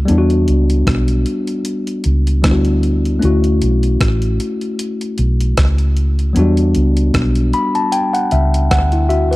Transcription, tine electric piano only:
0.05 2.38 G3 medium
0.05 2.39 B3 medium
0.09 2.40 D4 medium
0.09 0.17 E4 medium
0.18 2.45 F#4 medium
2.42 3.22 G3 medium
2.42 3.22 B3 soft
2.42 3.23 D4 soft
2.42 2.52 E4 soft
2.52 3.24 F#4 medium
3.19 6.31 A3 medium
3.19 6.32 C#4 medium
3.19 6.33 E4 medium
3.25 6.34 F#4 medium
6.33 6.42 F#3 medium
6.33 9.36 B3 medium
6.33 9.36 D4 medium
6.39 9.36 G3 medium
6.39 8.69 F#4 medium
7.54 7.74 B5 medium
7.75 7.92 A5 medium
7.92 8.13 G5 medium
8.13 8.30 F#5 medium
8.32 8.69 E5 medium
8.71 9.08 F#5 medium
8.93 9.10 E4 medium
9.09 9.30 F#4 medium
9.09 9.36 E5 medium
9.31 9.36 B4 medium

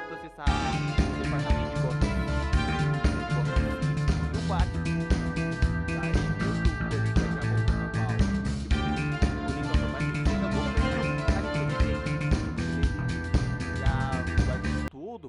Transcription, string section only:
0.00 0.17 G#4 loud
0.00 0.17 G#5 loud
0.47 0.68 G4 loud
0.47 0.68 G5 loud
0.87 0.96 F4 medium
0.87 0.96 F5 loud
1.13 1.22 F4 medium
1.13 1.22 F5 medium
1.39 1.74 D4 medium
1.39 1.74 D5 loud
2.02 2.13 E4 medium
2.02 2.13 E5 medium
2.16 2.25 E4 medium
2.16 2.25 E5 medium
2.28 2.39 D4 medium
2.28 2.39 D5 medium
2.42 2.51 E4 medium
2.42 2.51 E5 medium
2.54 2.74 G4 loud
2.54 2.74 G5 loud
2.94 3.03 F4 medium
2.94 3.03 F5 medium
3.19 3.28 F4 medium
3.19 3.28 F5 medium
3.45 3.80 C4 medium
3.45 3.80 C5 loud
8.71 8.92 G4 loud
8.71 8.91 G5 loud
9.11 9.21 F4 medium
9.11 9.20 F5 medium
9.37 9.46 F4 medium
9.37 9.46 F5 medium
9.63 9.98 D4 medium
9.63 9.98 D5 medium
10.25 10.37 E4 medium
10.25 10.37 E5 medium
10.40 10.49 E4 medium
10.40 10.49 E5 medium
10.51 10.63 D4 medium
10.51 10.63 D5 loud
10.66 10.75 C4 medium
10.66 10.75 C5 loud
10.77 10.98 C4 loud
10.77 10.98 C5 loud
11.17 11.27 E4 medium
11.17 11.27 E5 medium
11.43 11.52 D4 medium
11.43 11.52 D5 loud
11.69 12.04 C4 medium
11.69 12.04 C5 loud

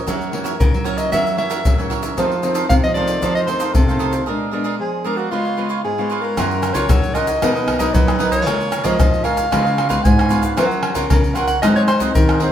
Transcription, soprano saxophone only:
0.60 0.87 A#4 medium
0.86 0.99 C#5 medium
0.98 1.12 D#5 loud
1.12 1.37 E5 loud
1.38 1.87 E5 medium
2.70 2.76 F5 medium
2.84 2.89 D#5 medium
2.94 3.32 D5 loud
3.35 3.41 D#5 medium
3.47 3.76 C5 medium
3.74 4.14 A4 medium
4.81 5.07 G#4 medium
5.05 5.18 A#4 medium
5.17 5.31 F#4 medium
5.31 5.81 F4 medium
5.84 6.23 G#4 medium
6.22 6.76 A#4 medium
6.74 7.16 C#5 medium
7.15 7.79 D#5 loud
7.79 7.96 D#5 medium
7.94 8.31 B4 medium
8.32 8.86 C#5 medium
8.85 9.26 D#5 loud
9.24 9.89 F5 loud
9.90 10.06 F5 loud
10.04 10.44 G#5 loud
11.10 11.37 A#4 medium
11.35 11.47 F#5 medium
11.47 11.61 F#5 loud
11.62 11.68 D#5 medium
11.76 11.82 C#5 medium
11.88 12.00 C5 medium
12.15 12.51 A#4 loud

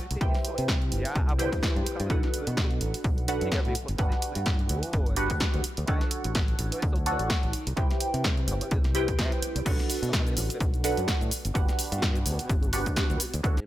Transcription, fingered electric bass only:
0.11 0.20 C2 medium
0.58 0.90 C3 medium
0.92 1.03 G1 medium
1.16 1.49 C2 medium
1.52 1.61 G2 medium
1.76 1.85 G2 medium
1.86 muted fingered electric bass stroke soft
2.00 2.09 G2 medium
2.10 2.21 B1 medium
2.47 2.79 B2 medium
2.81 2.92 A1 medium
3.04 3.38 B1 medium
3.42 3.50 F#2 medium
3.65 3.74 A2 medium
3.89 3.98 G1 medium
4.36 4.67 G2 medium
4.70 4.81 D2 medium
4.93 5.27 G1 medium
5.30 5.39 D2 medium
5.54 5.63 D2 medium
5.65 muted fingered electric bass stroke soft
5.78 5.87 D2 medium
5.88 5.99 D2 medium
6.25 6.56 A1 medium
6.59 6.70 A1 medium
6.83 7.16 D2 medium
7.19 7.28 A1 medium
7.43 7.52 A1 medium
7.67 7.76 C2 medium
7.77 7.88 C2 medium
8.14 8.45 C3 medium
8.48 8.59 G1 medium
8.71 9.20 C2 medium
9.19 9.30 C3 medium
9.42 muted fingered electric bass stroke soft
9.56 9.64 C2 medium
9.66 9.77 B1 medium
10.02 10.34 B2 medium
10.37 10.48 A1 medium
10.61 10.94 B1 medium
10.98 11.06 F#2 medium
11.21 11.30 A2 medium
11.45 11.54 G1 medium
11.55 11.66 G1 loud
11.92 12.23 G2 medium
12.26 12.37 D2 medium
12.50 12.83 G1 medium
12.87 12.95 D2 medium
13.10 13.19 D2 medium
13.34 13.43 D2 medium

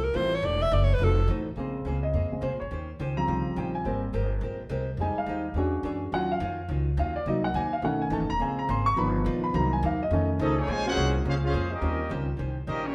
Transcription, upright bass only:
0.00 0.13 C2 medium
0.14 0.42 A1 loud
0.42 0.70 E1 loud
0.72 0.98 F#1 loud
0.99 1.27 F1 loud
1.28 1.55 A1 loud
1.56 1.84 A#1 medium
1.85 2.13 C#2 medium
2.13 2.30 F2 medium
2.31 muted upright bass stroke soft
2.42 2.52 C2 medium
2.52 2.61 A#1 medium
2.61 2.70 G#1 medium
2.71 2.98 D#2 medium
3.00 3.27 C#2 medium
3.28 3.44 C2 medium
3.47 muted upright bass stroke soft
3.56 3.84 A#1 medium
3.85 4.13 G#1 medium
4.14 4.40 G1 loud
4.41 4.69 A#1 loud
4.69 4.97 C2 loud
4.97 5.14 F2 medium
5.15 muted upright bass stroke soft
5.26 5.53 D#2 medium
5.54 5.82 E2 medium
5.83 6.11 F#2 medium
6.12 6.40 D#2 medium
6.40 6.68 F2 loud
6.69 6.97 C#2 loud
6.97 7.25 D#2 loud
7.26 7.54 C2 medium
7.54 7.82 D#2 loud
7.82 8.10 B1 medium
8.10 8.22 A1 loud
8.20 8.30 F#1 medium
8.30 8.39 D#1 medium
8.40 8.68 A#1 medium
8.69 8.96 G#1 loud
8.97 9.25 G1 loud
9.26 9.53 A#1 loud
9.54 9.82 C2 loud
9.83 10.10 D#2 loud
10.11 10.38 F2 medium
10.39 10.67 C#2 loud
10.68 10.96 A#1 medium
10.97 11.24 C2 loud
11.25 11.53 C#2 loud
11.54 11.81 F2 loud
11.82 12.09 D#2 medium
12.11 12.38 C#2 loud
12.39 12.66 C2 medium
12.67 12.95 A#1 loud

